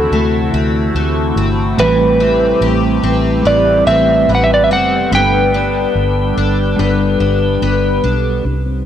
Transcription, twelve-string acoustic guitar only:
0.00 1.78 E3 medium
0.00 0.53 C4 medium
0.00 1.87 F#4 medium
0.12 0.95 A3 medium
0.54 1.37 C4 medium
0.96 2.65 A3 medium
1.37 2.20 C4 medium
1.79 5.12 E3 medium
2.20 3.02 C4 medium
2.62 6.12 G4 medium
3.03 3.86 C4 medium
3.45 4.29 B3 medium
3.87 4.70 C4 medium
4.29 5.12 B3 medium
4.71 5.21 C4 medium
5.12 6.78 B3 medium
5.54 6.36 D4 medium
6.37 7.19 D4 medium
6.79 7.61 B3 medium
7.20 8.02 D4 medium
7.62 8.45 B3 medium
8.04 8.54 D4 medium
8.45 8.64 C4 medium
8.66 8.86 C4 medium

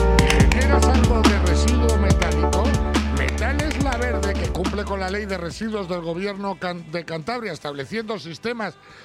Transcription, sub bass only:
0.00 0.38 A#1 medium
0.40 1.24 D2 loud
1.25 2.51 D2 loud
2.53 3.36 D2 medium
3.38 3.79 D2 medium
3.80 4.64 D2 loud
4.65 5.92 D2 loud
5.93 6.77 A1 medium
6.78 7.19 A1 medium

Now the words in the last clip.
y generas algo de residuo metálico, Metales La Verde, que cumple con la ley de residuos del gobierno de Cantabria, estableciendo sistemas